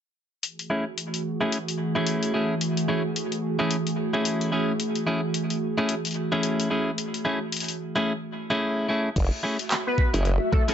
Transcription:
0.43 ambient pad E3 A3 F#4 G#4, closed hi-hat
0.59 closed hi-hat
0.70 clean electric guitar A3 C#4 E4 G#4
0.98 closed hi-hat
1.14 closed hi-hat
1.41 clean electric guitar A3 C#4 E4 G#4
1.52 closed hi-hat
1.68 closed hi-hat
1.95 clean electric guitar A3 C#4 E4 G#4
2.07 closed hi-hat
2.23 closed hi-hat
2.34 clean electric guitar A3 C#4 E4 G#4
2.61 closed hi-hat
2.77 closed hi-hat
2.88 clean electric guitar A3 C#4 E4 G#4
3.16 closed hi-hat
3.32 closed hi-hat
3.59 clean electric guitar A3 C#4 E4 G#4
3.71 closed hi-hat
3.87 closed hi-hat
4.13 clean electric guitar A3 C#4 E4 G#4
4.25 closed hi-hat
4.41 closed hi-hat
4.52 clean electric guitar A3 C#4 E4 G#4
4.80 closed hi-hat
4.95 closed hi-hat
5.07 clean electric guitar A3 C#4 E4 G#4
5.34 closed hi-hat
5.50 closed hi-hat
5.78 clean electric guitar A3 C#4 E4 G#4
5.89 closed hi-hat
6.05 closed hi-hat
6.07 closed hi-hat
6.11 closed hi-hat
6.13 closed hi-hat
6.14 closed hi-hat
6.32 clean electric guitar A3 C#4 E4 G#4
6.43 closed hi-hat
6.60 closed hi-hat
6.70 clean electric guitar A3 C#4 E4 G#4
6.98 closed hi-hat
7.14 closed hi-hat
7.25 clean electric guitar A3 C#4 E4 G#4
7.52 closed hi-hat
7.57 closed hi-hat
7.60 closed hi-hat
7.64 closed hi-hat
7.68 closed hi-hat
7.96 clean electric guitar A3 C#4 E4 G#4
8.50 clean electric guitar A3 C#4 E4 G#4
8.89 clean electric guitar A3 C#4 E4 G#4
9.16 wobble bass F#1, ambient pad F#4, kick, closed hi-hat, crash
9.34 ambient pad A3 E5
9.43 clean electric guitar A3 C#4 E4 G#4
9.59 closed hi-hat
9.71 clap, closed hi-hat
9.87 analog synth lead B4
9.98 kick
10.14 wobble bass F#1, clean electric guitar A3 C#4 E4 G#4, closed hi-hat
10.25 closed hi-hat
10.52 analog synth lead A4, kick
10.68 clean electric guitar A3 C#4 E4 G#4, analog synth lead A4, closed hi-hat

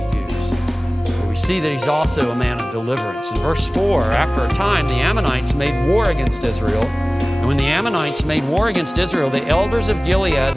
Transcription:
Already playing: fingered electric bass G#1, string section F4, clean electric guitar C#5
0.13 kick
0.28 fingered electric bass F1, music box F4, snare, closed hi-hat
0.52 snare
0.68 snare, closed hi-hat
1.05 music box A#4, snare, closed hi-hat
1.44 clean electric guitar C5, kick, closed hi-hat
1.82 clean electric guitar A#4, music box C5, open hi-hat
2.04 fingered electric bass F2, kick
2.20 clean electric guitar G#4, snare, closed hi-hat
2.43 kick
2.59 music box F4, clean electric guitar G4, closed hi-hat
2.97 clean electric guitar F4, closed hi-hat
3.35 fingered electric bass F1, music box G#4, closed hi-hat
3.59 kick
3.74 snare, closed hi-hat
3.99 snare
4.12 fingered electric bass C2, clean electric guitar G#4, music box C5, closed hi-hat
4.37 snare
4.50 fingered electric bass A#1, clean electric guitar G4, kick, closed hi-hat
4.73 closed hi-hat
4.88 music box F4, closed hi-hat
5.26 snare, closed hi-hat
5.50 kick
5.66 clean electric guitar F4, music box A#4, closed hi-hat
6.05 fingered electric bass G#1, closed hi-hat
6.27 kick
6.43 fingered electric bass F1, music box C5, snare, closed hi-hat
6.67 snare
6.82 clean electric guitar C#4, snare, closed hi-hat
7.20 music box F4, snare, closed hi-hat
7.59 clean electric guitar A#4, kick, closed hi-hat
7.97 music box G#4, open hi-hat
8.19 fingered electric bass F2, kick
8.35 snare, closed hi-hat
8.57 kick
8.74 clean electric guitar G#4, music box C5, snare, closed hi-hat
8.96 kick
9.12 clean electric guitar F4, snare, closed hi-hat
9.34 snare, closed hi-hat
9.49 fingered electric bass F1, music box F4, kick, closed hi-hat
9.54 clean electric guitar C4
9.72 closed hi-hat
9.89 fingered electric bass C2, closed hi-hat
10.11 kick, closed hi-hat
10.28 fingered electric bass F1, clean electric guitar E4, music box G#4, closed hi-hat
10.38 clean electric guitar F4
10.47 clean electric guitar E4, closed hi-hat

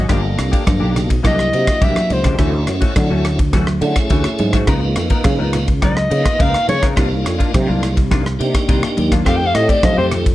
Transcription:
Already playing: soprano saxophone D#5
0.08 fretless electric bass G1, clean electric guitar F3 A#3 D4 G4, tonewheel organ A#3 D4 F4 A4, kick, cross-stick, ride, muted conga
0.23 muted clean electric guitar stroke
0.38 fretless electric bass C2, muted clean electric guitar stroke, cross-stick, ride, muted conga
0.52 clean electric guitar A#3 D4 G4, muted fretless electric bass stroke, kick, ride
0.67 fretless electric bass G2, kick, cross-stick, ride, high conga
0.80 fretless electric bass B1, clean electric guitar A#3 D4 G4
0.96 cross-stick, ride, muted conga, low conga
1.09 muted clean electric guitar stroke, kick, ride
1.23 fretless electric bass C2, clean electric guitar E3 A#3 D4 G4, tonewheel organ A#3 D4 E4 G4, soprano saxophone D#5, kick, cross-stick, ride, muted conga, high conga
1.39 cross-stick
1.53 fretless electric bass C3, tonewheel organ A#3 D4 E4 F#4, muted clean electric guitar stroke, ride
1.67 muted clean electric guitar stroke, kick, cross-stick, ride
1.81 fretless electric bass C2, clean electric guitar E3 A#3 D4 G4, soprano saxophone E5, kick, ride, high conga
1.96 cross-stick, high conga
2.10 fretless electric bass C#2, soprano saxophone C5, muted clean electric guitar stroke, ride, low conga
2.24 clean electric guitar A#3 D4 G4, kick, cross-stick, ride, low conga
2.38 fretless electric bass D2, clean electric guitar E3 A3 C#4 F#4, tonewheel organ A3 C#4 E4 F#4, kick, cross-stick, ride, muted conga
2.53 muted clean electric guitar stroke
2.67 fretless electric bass F#2, muted clean electric guitar stroke, cross-stick, ride, muted conga
2.81 clean electric guitar A3 C#4 F#4, muted fretless electric bass stroke, kick, ride
2.95 fretless electric bass D3, muted clean electric guitar stroke, kick, cross-stick, ride, high conga
3.10 fretless electric bass D2, clean electric guitar A3 C#4 F#4
3.25 cross-stick, ride
3.39 muted clean electric guitar stroke, kick, ride
3.53 clean electric guitar E3 A3 C#4 F#4, kick, cross-stick, ride, muted conga, high conga
3.67 muted clean electric guitar stroke, cross-stick
3.81 fretless electric bass D3, tonewheel organ A3 C#4 E4 G#4, muted clean electric guitar stroke, ride
3.96 muted clean electric guitar stroke, kick, cross-stick, ride
4.10 fretless electric bass D2, clean electric guitar E3 A3 C#4 F#4, kick, ride
4.24 cross-stick
4.38 fretless electric bass G#2, muted clean electric guitar stroke, ride, high conga
4.53 clean electric guitar A3 C#4 F#4, kick, cross-stick, ride
4.67 fretless electric bass C#2, clean electric guitar F3 B3 D#4 A#4, tonewheel organ A#3 B3 D#4 F4, kick, cross-stick, ride
4.82 muted clean electric guitar stroke
4.96 fretless electric bass F2, muted clean electric guitar stroke, cross-stick, ride, muted conga
5.10 clean electric guitar B3 D#4 A#4, muted fretless electric bass stroke, kick, ride
5.24 fretless electric bass C#3, muted clean electric guitar stroke, kick, cross-stick, ride, high conga
5.39 fretless electric bass C#2, clean electric guitar B3 D#4 A#4
5.53 cross-stick, ride, muted conga, low conga
5.68 muted clean electric guitar stroke, kick, ride
5.82 clean electric guitar F3 B3 D#4 A#4, soprano saxophone D#5, kick, cross-stick, ride, muted conga, high conga
5.96 muted clean electric guitar stroke, cross-stick
6.10 fretless electric bass C#3, tonewheel organ A#3 B3 D#4 F4, muted clean electric guitar stroke, ride
6.25 muted clean electric guitar stroke, kick, cross-stick, ride
6.39 fretless electric bass C#2, clean electric guitar F3 B3 D#4 A#4, soprano saxophone F5, kick, ride
6.54 cross-stick
6.68 fretless electric bass C#3, soprano saxophone C#5, muted clean electric guitar stroke, ride, high conga
6.82 clean electric guitar B3 D#4 A#4, kick, cross-stick, ride
6.96 fretless electric bass C2, clean electric guitar D#3 A#3 D4 F4, tonewheel organ A#3 D4 D#4 F4, kick, cross-stick, ride, muted conga
7.10 muted clean electric guitar stroke
7.24 fretless electric bass F2, muted clean electric guitar stroke, cross-stick, ride, muted conga
7.39 clean electric guitar A#3 D4 F4, muted fretless electric bass stroke, kick, ride
7.53 fretless electric bass C3, muted clean electric guitar stroke, kick, cross-stick, ride, high conga
7.68 fretless electric bass C2, clean electric guitar A#3 D4 F4
7.83 cross-stick, ride
7.96 muted clean electric guitar stroke, kick, ride
8.11 clean electric guitar D#3 A#3 D4 F4, kick, cross-stick, ride, muted conga, high conga
8.25 muted clean electric guitar stroke, cross-stick
8.39 fretless electric bass C3, tonewheel organ A#3 D4 D#4 G4, muted clean electric guitar stroke, ride
8.55 muted clean electric guitar stroke, kick, cross-stick, ride
8.68 fretless electric bass C2, clean electric guitar D#3 A#3 D4 F4, kick, ride
8.83 cross-stick
8.97 fretless electric bass D#2, muted clean electric guitar stroke, ride, high conga
9.12 clean electric guitar A#3 D4 F4, kick, cross-stick, ride
9.24 fretless electric bass F2, clean electric guitar D#3 A3 C4 G4, tonewheel organ A3 C4 D#4 G4, soprano saxophone F5, kick, cross-stick, ride, muted conga
9.37 soprano saxophone G5, muted clean electric guitar stroke
9.46 soprano saxophone F5
9.54 fretless electric bass A2, soprano saxophone D#5, muted clean electric guitar stroke, cross-stick, ride, muted conga
9.68 clean electric guitar A3 C4 G4, soprano saxophone D5, muted fretless electric bass stroke, kick, ride
9.83 fretless electric bass F3, soprano saxophone D#5, muted clean electric guitar stroke, kick, cross-stick, ride, high conga, low conga
9.97 fretless electric bass F2, clean electric guitar A3 C4 G4, soprano saxophone C5
10.11 cross-stick, ride, muted conga, low conga
10.26 muted clean electric guitar stroke, kick, ride

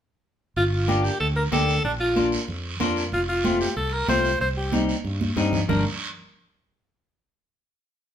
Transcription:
0.56 fingered electric bass G1, alto saxophone F4, high conga, long guiro
0.73 alto saxophone F4
0.88 clean electric guitar A#3 D4 G4, high conga, short guiro
1.04 alto saxophone G4, short guiro
1.20 fingered electric bass D2, alto saxophone A4, high conga, long guiro
1.36 alto saxophone A#4
1.52 fingered electric bass D2, clean electric guitar A#3 D4 G4, alto saxophone A4, high conga, short guiro
1.68 short guiro
1.84 fingered electric bass A#1, alto saxophone D4, high conga, long guiro
2.00 alto saxophone F4
2.16 clean electric guitar A#3 D4 F4, high conga, short guiro
2.32 short guiro
2.48 fingered electric bass F2, high conga, long guiro
2.80 fingered electric bass F2, clean electric guitar A#3 D4 F4, high conga, short guiro
2.96 short guiro
3.12 fingered electric bass F1, alto saxophone F4, high conga, long guiro
3.29 alto saxophone F4
3.44 clean electric guitar A3 C4 F4, high conga, short guiro
3.61 alto saxophone G4, short guiro
3.76 fingered electric bass C2, alto saxophone A4, high conga, long guiro
3.93 alto saxophone A#4
4.08 fingered electric bass C2, clean electric guitar A3 C4 F4, alto saxophone C5, high conga, short guiro
4.25 short guiro
4.40 fingered electric bass C2, alto saxophone C5, high conga, long guiro
4.57 alto saxophone G4
4.72 clean electric guitar G3 C4 D#4, high conga, short guiro
4.89 short guiro
5.04 fingered electric bass G2, high conga, long guiro
5.21 high conga
5.36 fingered electric bass G2, clean electric guitar G3 C4 D#4, high conga, short guiro
5.53 low conga, short guiro
5.69 fingered electric bass G1, clean electric guitar G3 A#3 D4, alto saxophone A#4, low conga, long guiro

